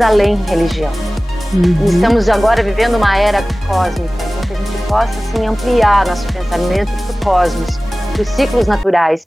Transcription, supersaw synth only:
0.00 0.22 A#3 loud
0.00 0.22 D#4 medium
0.00 0.22 G#4 medium
0.00 0.22 C5 medium
0.00 0.22 F5 loud
0.24 0.45 G#3 medium
0.24 0.45 D#4 medium
0.24 0.45 F4 medium
0.24 0.45 C#5 medium
0.24 0.45 F5 medium
0.48 0.80 G#3 loud
0.48 0.80 D#4 medium
0.48 0.80 F4 medium
0.48 0.80 C#5 medium
0.48 0.80 G#5 loud
0.82 1.26 G#3 medium
0.82 1.26 D#4 medium
0.82 1.26 F4 medium
0.82 1.26 C#5 medium
0.82 1.26 D#5 loud
1.29 1.42 G#3 medium
1.29 1.42 D#4 medium
1.29 1.42 F4 medium
1.29 1.42 C#5 medium
1.29 1.42 A#5 loud
1.64 2.08 G#3 medium
1.64 2.08 D#4 medium
1.64 2.08 F4 medium
1.64 2.08 C#5 medium
1.64 2.08 G#5 loud
2.10 2.31 G#3 medium
2.10 2.31 C#4 medium
2.10 2.31 F4 medium
2.10 2.31 A#4 medium
2.10 2.31 F5 medium
2.34 2.66 G#3 medium
2.34 2.66 C#4 medium
2.34 2.66 F4 medium
2.34 2.66 A#4 medium
2.34 2.66 G5 loud
2.68 3.12 G#3 medium
2.68 3.12 C#4 medium
2.68 3.12 F4 medium
2.68 3.12 A#4 medium
2.68 3.12 D#5 loud
3.15 3.28 G#3 medium
3.15 3.28 C#4 medium
3.15 3.28 F4 medium
3.15 3.28 A#4 medium
3.15 3.28 G#5 loud
3.38 3.59 G#3 medium
3.38 3.59 C#4 medium
3.38 3.59 F4 medium
3.38 3.59 A#4 medium
3.38 3.59 G#5 loud
3.61 3.82 G#3 loud
3.61 3.82 C#4 medium
3.61 3.82 F4 medium
3.61 3.82 A#4 medium
3.61 3.82 G#5 loud
3.85 3.94 G#3 medium
3.85 3.94 C#4 medium
3.85 3.94 F4 medium
3.85 3.94 A#4 medium
3.85 3.94 G5 medium
3.96 4.17 G#3 medium
3.96 4.17 D#4 medium
3.96 4.17 F4 medium
3.96 4.17 C5 medium
3.96 4.17 D#5 medium
4.19 4.52 G#3 medium
4.19 4.52 D#4 medium
4.19 4.52 F4 medium
4.19 4.52 C5 medium
4.19 4.52 F5 loud
4.54 4.98 G#3 medium
4.54 4.98 D#4 medium
4.54 4.98 F4 medium
4.54 4.98 C5 medium
4.54 4.98 D#5 loud
5.01 5.14 G#3 medium
5.01 5.14 D#4 medium
5.01 5.14 F4 medium
5.01 5.15 C5 medium
5.01 5.14 G5 loud
5.36 5.80 G#3 medium
5.36 5.80 D#4 medium
5.36 5.80 F4 medium
5.36 5.80 C5 medium
5.36 5.80 F5 loud
5.82 6.03 A#3 medium
5.82 6.03 D#4 medium
5.82 6.03 G#4 medium
5.82 6.03 C5 medium
5.82 6.03 D#5 medium
6.05 6.38 A#3 medium
6.05 6.38 D#4 medium
6.05 6.38 G#4 medium
6.05 6.38 C5 medium
6.05 6.38 F5 loud
6.41 6.84 A#3 medium
6.41 6.84 D#4 medium
6.41 6.84 G#4 medium
6.41 6.84 C5 medium
6.41 6.84 D#5 loud
6.87 7.01 A#3 loud
6.87 7.01 D#4 medium
6.87 7.01 G#4 medium
6.87 7.01 C5 medium
6.87 7.01 G#5 loud
7.22 7.66 A#3 loud
7.22 7.66 D#4 medium
7.22 7.66 G#4 medium
7.22 7.66 C5 medium
7.22 7.66 F5 loud
7.68 7.89 G#3 medium
7.68 7.89 D#4 medium
7.68 7.89 F4 medium
7.68 7.89 C#5 medium
7.68 7.89 F5 medium
7.92 8.24 G#3 medium
7.92 8.24 D#4 medium
7.92 8.24 F4 medium
7.92 8.24 C#5 medium
7.92 8.24 G#5 loud
8.27 8.70 G#3 medium
8.27 8.70 D#4 medium
8.27 8.70 F4 medium
8.27 8.70 C#5 medium
8.27 8.70 D#5 loud
8.73 8.83 G#3 medium
8.73 8.83 D#4 medium
8.73 8.83 F4 medium
8.73 8.83 C#5 medium
8.73 8.83 A#5 loud

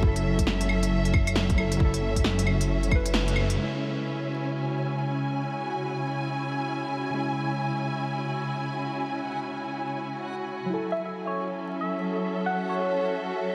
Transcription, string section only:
0.00 3.58 F#3 medium
0.00 10.69 C#4 medium
0.00 3.58 A4 medium
0.00 4.84 E5 medium
3.58 10.69 C#3 medium
3.94 12.39 E4 medium
3.94 12.05 G#5 medium
10.69 13.55 F#3 medium
11.24 13.55 C#4 medium
11.24 13.55 A4 medium
11.56 13.55 E5 medium

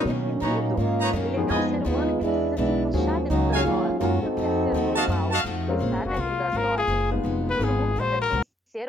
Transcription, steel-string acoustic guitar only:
0.07 0.31 B2 soft
0.07 0.31 D#3 soft
0.07 0.31 A#3 soft
0.07 0.32 C#4 medium
0.40 0.65 B2 medium
0.40 0.66 D#3 medium
0.40 0.67 A#3 medium
0.40 0.67 C#4 medium
0.77 1.02 B2 soft
0.77 1.03 D#3 soft
0.77 1.03 A#3 medium
0.77 1.03 C#4 medium
1.13 1.38 B2 medium
1.13 1.38 D#3 medium
1.13 1.39 A#3 medium
1.13 1.39 C#4 medium
1.49 1.74 F3 soft
1.49 1.74 B3 soft
1.49 1.75 D#4 soft
1.49 1.75 G#4 medium
1.85 2.09 F3 medium
1.85 2.10 B3 medium
1.85 2.10 D#4 medium
1.85 2.11 G#4 medium
2.21 2.46 E3 soft
2.21 2.46 G#3 medium
2.21 2.47 D4 soft
2.21 2.47 F#4 soft
2.57 2.81 E3 medium
2.57 2.82 G#3 medium
2.57 2.82 D4 medium
2.57 2.82 F#4 medium
2.93 3.18 D#3 soft
2.93 3.18 G#3 medium
2.93 3.19 C#4 soft
2.93 3.19 F#4 medium
3.31 3.54 D#3 medium
3.31 3.54 G#3 medium
3.31 3.55 C#4 medium
3.31 3.55 F#4 medium
3.64 3.89 D#3 soft
3.64 3.90 G#3 soft
3.64 3.90 C#4 medium
3.64 3.90 F#4 soft
4.01 4.25 D#3 medium
4.01 4.26 G#3 medium
4.01 4.26 C#4 medium
4.01 4.26 F#4 medium
4.38 4.62 F3 soft
4.38 4.62 A3 soft
4.38 4.63 D#4 soft
4.38 4.63 F#4 soft
4.74 4.98 F3 medium
4.74 4.98 A3 medium
4.74 4.99 D#4 medium
4.74 4.99 F#4 medium
5.09 5.33 F3 medium
5.09 5.34 A3 medium
5.09 5.34 D#4 medium
5.09 5.35 F#4 medium
5.44 5.69 F3 medium
5.44 5.70 A3 medium
5.44 5.70 D#4 medium
5.44 5.70 F#4 medium
5.79 6.04 A#3 soft
5.79 6.05 C#4 medium
5.79 6.05 G#4 medium
5.79 6.06 C5 medium
6.14 6.40 A#3 medium
6.14 6.41 C#4 medium
6.14 6.41 G#4 medium
6.14 6.41 C5 medium
6.52 6.76 A#3 soft
6.52 6.77 C#4 soft
6.52 6.78 G#4 soft
6.52 6.78 C5 soft
6.87 7.12 A#3 soft
6.87 7.13 C#4 medium
6.87 7.13 G#4 medium
6.87 7.13 C5 medium
7.24 7.48 F3 soft
7.24 7.49 B3 soft
7.24 7.49 D#4 soft
7.24 7.49 G#4 soft
7.61 7.85 F3 medium
7.61 7.85 B3 medium
7.61 7.85 D#4 medium
7.61 7.86 G#4 medium
7.96 8.20 A#2 soft
7.96 8.21 G#3 soft
7.96 8.21 D4 medium
7.96 8.22 F#4 soft
8.31 8.43 A#2 medium
8.31 8.43 G#3 medium
8.31 8.43 D4 medium
8.31 8.43 F#4 medium

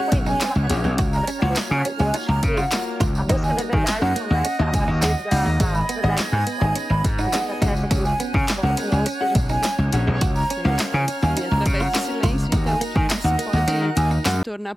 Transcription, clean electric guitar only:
0.27 0.38 D#4 medium
0.41 0.53 C#4 medium
0.55 muted clean electric guitar stroke soft
0.84 0.96 G#3 medium
0.99 1.10 F#4 loud
1.13 muted clean electric guitar stroke soft
1.28 1.39 C#4 medium
1.85 1.97 C#4 medium
2.14 2.26 D#4 loud
2.29 muted clean electric guitar stroke soft
2.58 2.69 F4 medium
3.01 3.12 F4 medium
3.29 3.41 D#4 medium
3.44 muted clean electric guitar stroke soft
3.58 3.70 A#3 medium
4.16 4.27 A#3 medium
4.45 4.56 C#4 medium
4.59 muted clean electric guitar stroke medium
4.88 4.99 D#4 medium
5.03 5.14 C#4 medium
5.17 muted clean electric guitar stroke soft
5.46 5.57 G#3 medium
5.60 5.72 G#3 loud
5.75 muted clean electric guitar stroke soft
5.89 6.01 B3 medium
6.47 6.58 B3 medium
6.76 6.87 C#4 loud
6.90 muted clean electric guitar stroke soft
7.19 7.30 D#4 medium
7.62 7.74 D#4 medium
7.91 8.02 C#4 medium
8.05 muted clean electric guitar stroke soft
8.20 8.31 B3 medium
8.78 8.89 B3 medium
9.06 9.18 C#4 medium
9.21 muted clean electric guitar stroke soft
9.50 9.61 D#4 medium
9.64 9.76 C#4 medium
9.79 muted clean electric guitar stroke soft
10.07 10.19 G#3 medium
10.22 10.33 F#4 loud
10.36 muted clean electric guitar stroke soft
10.51 10.62 C#4 medium
11.08 11.20 C#4 medium
11.37 11.49 D#4 loud
11.52 muted clean electric guitar stroke soft
11.81 11.92 F4 medium
12.24 12.35 F4 medium
12.52 12.64 D#4 medium
12.67 muted clean electric guitar stroke soft
12.81 12.93 A#3 medium
13.39 13.50 A#3 medium
13.68 13.79 C#4 medium
13.82 muted clean electric guitar stroke soft
14.11 14.23 D#4 medium
14.25 14.37 C#4 medium

